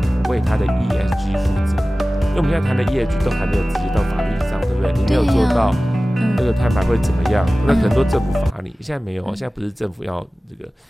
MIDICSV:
0, 0, Header, 1, 6, 480
1, 0, Start_track
1, 0, Key_signature, 2, "minor"
1, 0, Tempo, 437956
1, 1230, Time_signature, 4, 2, 24, 8
1, 9327, End_track
2, 0, Start_track
2, 0, Title_t, "Synth pluck"
2, 0, Program_c, 0, 84
2, 0, Note_on_c, 0, 74, 100
2, 227, Note_off_c, 0, 74, 0
2, 270, Note_on_c, 0, 78, 83
2, 721, Note_off_c, 0, 78, 0
2, 750, Note_on_c, 0, 76, 83
2, 974, Note_off_c, 0, 76, 0
2, 990, Note_on_c, 0, 74, 73
2, 1215, Note_off_c, 0, 74, 0
2, 1229, Note_on_c, 0, 79, 91
2, 1454, Note_off_c, 0, 79, 0
2, 1470, Note_on_c, 0, 74, 75
2, 1921, Note_off_c, 0, 74, 0
2, 1949, Note_on_c, 0, 76, 82
2, 2174, Note_off_c, 0, 76, 0
2, 2190, Note_on_c, 0, 74, 89
2, 3106, Note_off_c, 0, 74, 0
2, 3153, Note_on_c, 0, 74, 100
2, 4067, Note_off_c, 0, 74, 0
2, 4111, Note_on_c, 0, 78, 86
2, 4561, Note_off_c, 0, 78, 0
2, 4590, Note_on_c, 0, 76, 85
2, 4815, Note_off_c, 0, 76, 0
2, 4830, Note_on_c, 0, 74, 75
2, 5054, Note_off_c, 0, 74, 0
2, 5068, Note_on_c, 0, 71, 91
2, 5293, Note_off_c, 0, 71, 0
2, 5310, Note_on_c, 0, 74, 73
2, 5761, Note_off_c, 0, 74, 0
2, 5789, Note_on_c, 0, 76, 87
2, 6014, Note_off_c, 0, 76, 0
2, 6032, Note_on_c, 0, 74, 92
2, 6947, Note_off_c, 0, 74, 0
2, 6992, Note_on_c, 0, 74, 99
2, 7907, Note_off_c, 0, 74, 0
2, 7950, Note_on_c, 0, 78, 80
2, 8401, Note_off_c, 0, 78, 0
2, 8429, Note_on_c, 0, 76, 86
2, 8654, Note_off_c, 0, 76, 0
2, 8671, Note_on_c, 0, 74, 72
2, 8895, Note_off_c, 0, 74, 0
2, 8909, Note_on_c, 0, 79, 87
2, 9134, Note_off_c, 0, 79, 0
2, 9150, Note_on_c, 0, 74, 78
2, 9327, Note_off_c, 0, 74, 0
2, 9327, End_track
3, 0, Start_track
3, 0, Title_t, "Ambient pad"
3, 0, Program_c, 1, 92
3, 5069, Note_on_c, 1, 50, 86
3, 5069, Note_on_c, 1, 59, 79
3, 5069, Note_on_c, 1, 66, 78
3, 5070, Note_on_c, 1, 74, 95
3, 6970, Note_off_c, 1, 66, 0
3, 6989, Note_on_c, 1, 64, 75
3, 8871, Note_off_c, 1, 59, 0
3, 8890, Note_off_c, 1, 64, 0
3, 8909, Note_on_c, 1, 59, 77
3, 8909, Note_on_c, 1, 67, 79
3, 9327, Note_off_c, 1, 50, 0
3, 9327, Note_off_c, 1, 59, 0
3, 9327, Note_off_c, 1, 67, 0
3, 9327, Note_off_c, 1, 74, 0
3, 9327, End_track
4, 0, Start_track
4, 0, Title_t, "Clean electric guitar"
4, 0, Program_c, 2, 27
4, 0, Note_on_c, 2, 50, 78
4, 0, Note_on_c, 2, 54, 78
4, 0, Note_on_c, 2, 59, 88
4, 35, Note_on_c, 2, 47, 75
4, 258, Note_off_c, 2, 47, 0
4, 271, Note_on_c, 2, 47, 86
4, 272, Note_off_c, 2, 59, 0
4, 497, Note_off_c, 2, 50, 0
4, 510, Note_on_c, 2, 50, 86
4, 737, Note_off_c, 2, 54, 0
4, 750, Note_on_c, 2, 54, 90
4, 991, Note_on_c, 2, 59, 83
4, 1227, Note_off_c, 2, 47, 0
4, 1230, Note_off_c, 2, 50, 0
4, 1230, Note_off_c, 2, 54, 0
4, 1230, Note_off_c, 2, 59, 0
4, 1231, Note_on_c, 2, 43, 90
4, 1469, Note_on_c, 2, 50, 80
4, 1713, Note_on_c, 2, 55, 83
4, 1938, Note_off_c, 2, 43, 0
4, 1951, Note_on_c, 2, 43, 74
4, 2174, Note_off_c, 2, 43, 0
4, 2188, Note_on_c, 2, 43, 97
4, 2414, Note_off_c, 2, 50, 0
4, 2427, Note_on_c, 2, 50, 82
4, 2657, Note_off_c, 2, 55, 0
4, 2670, Note_on_c, 2, 55, 90
4, 2909, Note_on_c, 2, 59, 86
4, 3148, Note_off_c, 2, 50, 0
4, 3149, Note_off_c, 2, 43, 0
4, 3149, Note_off_c, 2, 59, 0
4, 3150, Note_off_c, 2, 55, 0
4, 3152, Note_on_c, 2, 52, 97
4, 3389, Note_on_c, 2, 55, 79
4, 3631, Note_on_c, 2, 59, 95
4, 3856, Note_off_c, 2, 52, 0
4, 3869, Note_on_c, 2, 52, 80
4, 4100, Note_off_c, 2, 52, 0
4, 4337, Note_off_c, 2, 55, 0
4, 4350, Note_on_c, 2, 55, 84
4, 4575, Note_off_c, 2, 59, 0
4, 4588, Note_on_c, 2, 59, 89
4, 4827, Note_off_c, 2, 59, 0
4, 4831, Note_on_c, 2, 62, 87
4, 5070, Note_off_c, 2, 55, 0
4, 5070, Note_off_c, 2, 62, 0
4, 5071, Note_on_c, 2, 47, 93
4, 5309, Note_on_c, 2, 50, 79
4, 5548, Note_on_c, 2, 54, 86
4, 5778, Note_off_c, 2, 47, 0
4, 5791, Note_on_c, 2, 47, 79
4, 6016, Note_off_c, 2, 47, 0
4, 6029, Note_on_c, 2, 47, 95
4, 6256, Note_off_c, 2, 50, 0
4, 6269, Note_on_c, 2, 50, 83
4, 6497, Note_off_c, 2, 54, 0
4, 6510, Note_on_c, 2, 54, 92
4, 6754, Note_on_c, 2, 59, 84
4, 6975, Note_off_c, 2, 47, 0
4, 6988, Note_on_c, 2, 47, 95
4, 7218, Note_off_c, 2, 50, 0
4, 7232, Note_on_c, 2, 50, 76
4, 7455, Note_off_c, 2, 54, 0
4, 7468, Note_on_c, 2, 54, 78
4, 7701, Note_off_c, 2, 47, 0
4, 7714, Note_on_c, 2, 47, 78
4, 7938, Note_off_c, 2, 47, 0
4, 7951, Note_on_c, 2, 47, 87
4, 7952, Note_off_c, 2, 59, 0
4, 8175, Note_off_c, 2, 50, 0
4, 8189, Note_on_c, 2, 50, 83
4, 8418, Note_off_c, 2, 54, 0
4, 8431, Note_on_c, 2, 54, 91
4, 8671, Note_on_c, 2, 59, 85
4, 8907, Note_off_c, 2, 47, 0
4, 8909, Note_off_c, 2, 50, 0
4, 8910, Note_off_c, 2, 54, 0
4, 8910, Note_off_c, 2, 59, 0
4, 8911, Note_on_c, 2, 43, 95
4, 9149, Note_on_c, 2, 50, 81
4, 9327, Note_off_c, 2, 43, 0
4, 9327, Note_off_c, 2, 50, 0
4, 9327, End_track
5, 0, Start_track
5, 0, Title_t, "808-style bass"
5, 0, Program_c, 3, 38
5, 30, Note_on_c, 3, 35, 104
5, 270, Note_on_c, 3, 38, 102
5, 286, Note_off_c, 3, 35, 0
5, 498, Note_off_c, 3, 38, 0
5, 509, Note_on_c, 3, 35, 110
5, 870, Note_on_c, 3, 47, 98
5, 886, Note_off_c, 3, 35, 0
5, 984, Note_off_c, 3, 47, 0
5, 989, Note_on_c, 3, 35, 107
5, 1220, Note_off_c, 3, 35, 0
5, 1229, Note_on_c, 3, 31, 115
5, 1575, Note_off_c, 3, 31, 0
5, 1590, Note_on_c, 3, 31, 100
5, 1705, Note_off_c, 3, 31, 0
5, 1710, Note_on_c, 3, 38, 106
5, 1940, Note_off_c, 3, 38, 0
5, 1950, Note_on_c, 3, 31, 102
5, 2411, Note_off_c, 3, 31, 0
5, 2429, Note_on_c, 3, 31, 110
5, 2790, Note_on_c, 3, 43, 98
5, 2806, Note_off_c, 3, 31, 0
5, 3132, Note_off_c, 3, 43, 0
5, 3149, Note_on_c, 3, 28, 115
5, 3380, Note_off_c, 3, 28, 0
5, 3390, Note_on_c, 3, 28, 105
5, 3505, Note_off_c, 3, 28, 0
5, 3509, Note_on_c, 3, 28, 102
5, 3855, Note_off_c, 3, 28, 0
5, 3870, Note_on_c, 3, 28, 102
5, 4331, Note_off_c, 3, 28, 0
5, 4350, Note_on_c, 3, 28, 107
5, 4710, Note_on_c, 3, 26, 100
5, 4726, Note_off_c, 3, 28, 0
5, 4824, Note_off_c, 3, 26, 0
5, 4828, Note_on_c, 3, 28, 106
5, 5059, Note_off_c, 3, 28, 0
5, 5069, Note_on_c, 3, 35, 116
5, 5415, Note_off_c, 3, 35, 0
5, 5429, Note_on_c, 3, 35, 101
5, 5545, Note_off_c, 3, 35, 0
5, 5549, Note_on_c, 3, 35, 107
5, 5780, Note_off_c, 3, 35, 0
5, 5790, Note_on_c, 3, 35, 103
5, 6251, Note_off_c, 3, 35, 0
5, 6269, Note_on_c, 3, 47, 103
5, 6961, Note_off_c, 3, 47, 0
5, 6989, Note_on_c, 3, 35, 114
5, 7220, Note_off_c, 3, 35, 0
5, 7229, Note_on_c, 3, 35, 97
5, 7345, Note_off_c, 3, 35, 0
5, 7349, Note_on_c, 3, 35, 102
5, 7695, Note_off_c, 3, 35, 0
5, 7710, Note_on_c, 3, 35, 107
5, 7950, Note_on_c, 3, 38, 105
5, 7966, Note_off_c, 3, 35, 0
5, 8178, Note_off_c, 3, 38, 0
5, 8190, Note_on_c, 3, 35, 107
5, 8549, Note_on_c, 3, 47, 98
5, 8566, Note_off_c, 3, 35, 0
5, 8663, Note_off_c, 3, 47, 0
5, 8668, Note_on_c, 3, 35, 106
5, 8899, Note_off_c, 3, 35, 0
5, 8909, Note_on_c, 3, 31, 110
5, 9255, Note_off_c, 3, 31, 0
5, 9270, Note_on_c, 3, 31, 100
5, 9327, Note_off_c, 3, 31, 0
5, 9327, End_track
6, 0, Start_track
6, 0, Title_t, "Cajon"
6, 30, Note_on_c, 9, 36, 100
6, 140, Note_off_c, 9, 36, 0
6, 149, Note_on_c, 9, 38, 31
6, 259, Note_off_c, 9, 38, 0
6, 270, Note_on_c, 9, 38, 112
6, 380, Note_off_c, 9, 38, 0
6, 395, Note_on_c, 9, 38, 48
6, 505, Note_off_c, 9, 38, 0
6, 509, Note_on_c, 9, 36, 102
6, 619, Note_off_c, 9, 36, 0
6, 633, Note_on_c, 9, 38, 31
6, 743, Note_off_c, 9, 38, 0
6, 748, Note_on_c, 9, 38, 38
6, 858, Note_off_c, 9, 38, 0
6, 989, Note_on_c, 9, 36, 97
6, 1098, Note_off_c, 9, 36, 0
6, 1229, Note_on_c, 9, 36, 113
6, 1339, Note_off_c, 9, 36, 0
6, 1349, Note_on_c, 9, 38, 29
6, 1459, Note_off_c, 9, 38, 0
6, 1476, Note_on_c, 9, 38, 47
6, 1585, Note_off_c, 9, 38, 0
6, 1589, Note_on_c, 9, 36, 95
6, 1699, Note_off_c, 9, 36, 0
6, 1709, Note_on_c, 9, 38, 23
6, 1789, Note_off_c, 9, 38, 0
6, 1789, Note_on_c, 9, 38, 32
6, 1869, Note_off_c, 9, 38, 0
6, 1869, Note_on_c, 9, 38, 41
6, 1950, Note_on_c, 9, 36, 102
6, 1979, Note_off_c, 9, 38, 0
6, 2060, Note_off_c, 9, 36, 0
6, 2069, Note_on_c, 9, 38, 30
6, 2179, Note_off_c, 9, 38, 0
6, 2190, Note_on_c, 9, 38, 112
6, 2299, Note_off_c, 9, 38, 0
6, 2315, Note_on_c, 9, 38, 48
6, 2424, Note_off_c, 9, 38, 0
6, 2429, Note_on_c, 9, 36, 105
6, 2539, Note_off_c, 9, 36, 0
6, 2553, Note_on_c, 9, 38, 32
6, 2662, Note_off_c, 9, 38, 0
6, 2667, Note_on_c, 9, 38, 38
6, 2777, Note_off_c, 9, 38, 0
6, 2909, Note_on_c, 9, 38, 44
6, 3018, Note_off_c, 9, 38, 0
6, 3149, Note_on_c, 9, 36, 114
6, 3259, Note_off_c, 9, 36, 0
6, 3269, Note_on_c, 9, 38, 30
6, 3378, Note_off_c, 9, 38, 0
6, 3395, Note_on_c, 9, 38, 46
6, 3505, Note_off_c, 9, 38, 0
6, 3509, Note_on_c, 9, 36, 95
6, 3619, Note_off_c, 9, 36, 0
6, 3629, Note_on_c, 9, 38, 96
6, 3738, Note_off_c, 9, 38, 0
6, 3870, Note_on_c, 9, 36, 98
6, 3980, Note_off_c, 9, 36, 0
6, 3990, Note_on_c, 9, 38, 30
6, 4099, Note_off_c, 9, 38, 0
6, 4110, Note_on_c, 9, 38, 114
6, 4220, Note_off_c, 9, 38, 0
6, 4235, Note_on_c, 9, 38, 48
6, 4345, Note_off_c, 9, 38, 0
6, 4349, Note_on_c, 9, 36, 106
6, 4459, Note_off_c, 9, 36, 0
6, 4473, Note_on_c, 9, 38, 31
6, 4583, Note_off_c, 9, 38, 0
6, 4590, Note_on_c, 9, 38, 24
6, 4649, Note_off_c, 9, 38, 0
6, 4649, Note_on_c, 9, 38, 30
6, 4710, Note_off_c, 9, 38, 0
6, 4710, Note_on_c, 9, 38, 36
6, 4769, Note_off_c, 9, 38, 0
6, 4769, Note_on_c, 9, 38, 42
6, 4828, Note_on_c, 9, 36, 100
6, 4879, Note_off_c, 9, 38, 0
6, 4938, Note_off_c, 9, 36, 0
6, 5069, Note_on_c, 9, 36, 114
6, 5179, Note_off_c, 9, 36, 0
6, 5189, Note_on_c, 9, 38, 30
6, 5299, Note_off_c, 9, 38, 0
6, 5316, Note_on_c, 9, 38, 48
6, 5426, Note_off_c, 9, 38, 0
6, 5429, Note_on_c, 9, 36, 93
6, 5539, Note_off_c, 9, 36, 0
6, 5550, Note_on_c, 9, 38, 24
6, 5630, Note_off_c, 9, 38, 0
6, 5630, Note_on_c, 9, 38, 32
6, 5709, Note_off_c, 9, 38, 0
6, 5709, Note_on_c, 9, 38, 38
6, 5790, Note_on_c, 9, 36, 101
6, 5819, Note_off_c, 9, 38, 0
6, 5900, Note_off_c, 9, 36, 0
6, 5910, Note_on_c, 9, 38, 30
6, 6019, Note_off_c, 9, 38, 0
6, 6030, Note_on_c, 9, 38, 116
6, 6140, Note_off_c, 9, 38, 0
6, 6155, Note_on_c, 9, 38, 46
6, 6265, Note_off_c, 9, 38, 0
6, 6269, Note_on_c, 9, 36, 100
6, 6379, Note_off_c, 9, 36, 0
6, 6394, Note_on_c, 9, 38, 32
6, 6503, Note_off_c, 9, 38, 0
6, 6508, Note_on_c, 9, 38, 37
6, 6618, Note_off_c, 9, 38, 0
6, 6750, Note_on_c, 9, 38, 43
6, 6859, Note_off_c, 9, 38, 0
6, 6989, Note_on_c, 9, 36, 113
6, 7099, Note_off_c, 9, 36, 0
6, 7109, Note_on_c, 9, 38, 30
6, 7219, Note_off_c, 9, 38, 0
6, 7236, Note_on_c, 9, 38, 46
6, 7346, Note_off_c, 9, 38, 0
6, 7349, Note_on_c, 9, 36, 92
6, 7459, Note_off_c, 9, 36, 0
6, 7470, Note_on_c, 9, 38, 96
6, 7550, Note_off_c, 9, 38, 0
6, 7550, Note_on_c, 9, 38, 32
6, 7630, Note_off_c, 9, 38, 0
6, 7630, Note_on_c, 9, 38, 40
6, 7710, Note_on_c, 9, 36, 102
6, 7740, Note_off_c, 9, 38, 0
6, 7820, Note_off_c, 9, 36, 0
6, 7830, Note_on_c, 9, 38, 30
6, 7940, Note_off_c, 9, 38, 0
6, 7951, Note_on_c, 9, 38, 111
6, 8060, Note_off_c, 9, 38, 0
6, 8076, Note_on_c, 9, 38, 48
6, 8185, Note_off_c, 9, 38, 0
6, 8190, Note_on_c, 9, 36, 106
6, 8299, Note_off_c, 9, 36, 0
6, 8313, Note_on_c, 9, 38, 33
6, 8423, Note_off_c, 9, 38, 0
6, 8428, Note_on_c, 9, 38, 39
6, 8537, Note_off_c, 9, 38, 0
6, 8668, Note_on_c, 9, 36, 99
6, 8778, Note_off_c, 9, 36, 0
6, 8909, Note_on_c, 9, 36, 112
6, 9019, Note_off_c, 9, 36, 0
6, 9029, Note_on_c, 9, 38, 30
6, 9139, Note_off_c, 9, 38, 0
6, 9156, Note_on_c, 9, 38, 46
6, 9266, Note_off_c, 9, 38, 0
6, 9270, Note_on_c, 9, 36, 91
6, 9327, Note_off_c, 9, 36, 0
6, 9327, End_track
0, 0, End_of_file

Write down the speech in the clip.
为他的 ESG 负责，因为我们现在谈的 ESG 都还没有直接到法律上，对不对？你没有做到，那个碳排会怎么样？嗯、那很多政府罚你，现在没有，现在不是政府要这个